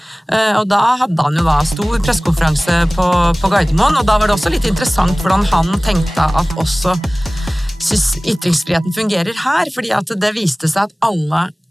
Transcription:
1.38 synth drone E3, synth arpeggio sound E3, kick, closed hi-hat, tambourine
1.50 sub bass E1, snare, closed hi-hat
1.60 sub bass E1, synth arpeggio sound E3, snare, open hi-hat, tambourine
1.72 synth arpeggio sound D3, closed hi-hat
1.81 kick, snare, closed hi-hat, tambourine
1.93 sub bass E1, synth arpeggio sound E3, closed hi-hat
2.04 sub bass E1, synth arpeggio sound D3, open hi-hat, tambourine
2.15 synth arpeggio sound E3, closed hi-hat
2.25 kick, closed hi-hat, tambourine
2.37 sub bass E1, synth arpeggio sound E3, snare, closed hi-hat
2.47 sub bass E1, synth arpeggio sound D3, open hi-hat, tambourine
2.59 snare, closed hi-hat
2.68 synth arpeggio sound E3, kick, snare, closed hi-hat, tambourine
2.80 sub bass E1, synth arpeggio sound D3, snare, closed hi-hat
2.90 sub bass E1, synth arpeggio sound E3, open hi-hat, tambourine
3.02 closed hi-hat
3.12 synth arpeggio sound E3, kick, closed hi-hat, tambourine
3.24 sub bass E1, synth arpeggio sound D3, closed hi-hat
3.34 sub bass E1, open hi-hat, tambourine
3.45 synth arpeggio sound E3, closed hi-hat
3.56 synth arpeggio sound D3, kick, snare, closed hi-hat, tambourine
3.67 sub bass E1, synth arpeggio sound E3, closed hi-hat
3.77 sub bass E1, open hi-hat, tambourine
3.89 synth arpeggio sound E3, closed hi-hat
3.99 synth arpeggio sound D3, kick, closed hi-hat, tambourine
4.11 sub bass E1, closed hi-hat
4.21 sub bass E1, synth arpeggio sound E3, snare, open hi-hat, tambourine
4.33 synth arpeggio sound D3, snare, closed hi-hat
4.43 synth arpeggio sound E3, kick, snare, closed hi-hat, tambourine
4.54 sub bass E1, snare, closed hi-hat
4.65 sub bass E1, synth arpeggio sound E3, open hi-hat, tambourine
4.76 synth arpeggio sound D3, closed hi-hat
4.86 kick, closed hi-hat, tambourine
4.98 sub bass E1, synth arpeggio sound E3, snare, closed hi-hat
5.08 sub bass E1, synth arpeggio sound D3, snare, open hi-hat, tambourine
5.20 synth arpeggio sound E3, closed hi-hat
5.29 kick, snare, closed hi-hat, tambourine
5.41 sub bass E1, synth arpeggio sound E3, closed hi-hat
5.52 sub bass E1, synth arpeggio sound D3, open hi-hat, tambourine
5.63 closed hi-hat
5.73 synth arpeggio sound E3, kick, closed hi-hat, tambourine
5.85 sub bass E1, synth arpeggio sound D3, snare, closed hi-hat
5.95 sub bass E1, synth arpeggio sound E3, open hi-hat, tambourine
6.06 snare, closed hi-hat
6.17 synth arpeggio sound E3, kick, snare, closed hi-hat, tambourine
6.28 sub bass E1, synth arpeggio sound D3, snare, closed hi-hat
6.38 sub bass E1, open hi-hat, tambourine
6.50 synth arpeggio sound E3, closed hi-hat
6.60 kick, closed hi-hat
6.72 closed hi-hat
6.82 open hi-hat
6.94 closed hi-hat
7.04 kick, closed hi-hat
7.15 closed hi-hat
7.26 kick, open hi-hat
7.37 closed hi-hat
7.47 kick, closed hi-hat
7.59 closed hi-hat
7.69 open hi-hat
7.81 closed hi-hat
7.91 kick, closed hi-hat
8.02 closed hi-hat
8.13 open hi-hat
8.24 closed hi-hat

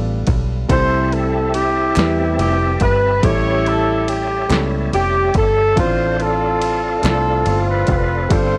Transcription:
Already playing: fingered electric bass A1, grand piano G2 G3 B3 D4 F4 A4
0.27 fingered electric bass B1, kick, ride
0.68 fingered electric bass C2, grand piano C3 G3 A3 C4 E4 A4, tonewheel organ C4 G4 E5 A5, horn section E4 A4 C5, kick, ride
1.12 horn section A4, ride
1.54 horn section E4 G4, ride
1.95 fingered electric bass E2, grand piano G3 A3 C4 E4 B4, snare, clap, ride
2.39 fingered electric bass F1, horn section G4, ride
2.80 fingered electric bass G1, horn section B4, kick, ride
3.22 fingered electric bass A1, grand piano A2 G3 A3 C4 E4 A4, horn section E4 G4 C#5, tonewheel organ C#5, kick, ride
3.30 grand piano C#4
3.66 horn section A4, ride
4.08 horn section G4, ride
4.49 fingered electric bass C#2, grand piano G3 A3 B3 E4 A4, snare, clap, ride
4.56 grand piano C#4
4.93 fingered electric bass F1, horn section G4, ride
5.34 fingered electric bass G1, horn section A4, kick, ride
5.75 fingered electric bass A1, grand piano A2 A3 C4 D4 F4 C5, horn section F4, tonewheel organ A4 D5 F5, kick, ride
5.80 horn section C5
6.20 horn section C4 F4 A4, ride
6.62 ride
7.02 fingered electric bass C2, grand piano A3 C4 D4 E4 C5, horn section C4 F4, snare, clap, ride
7.06 horn section A4
7.10 grand piano F4
7.46 fingered electric bass G1, ride
7.70 horn section B4
7.87 fingered electric bass F1, kick, ride
7.91 horn section B4
8.29 fingered electric bass G1, grand piano G2 G3 B3 D4 F4 A4, horn section F4 A4, tonewheel organ G5, kick, ride
8.33 grand piano C4, horn section C5

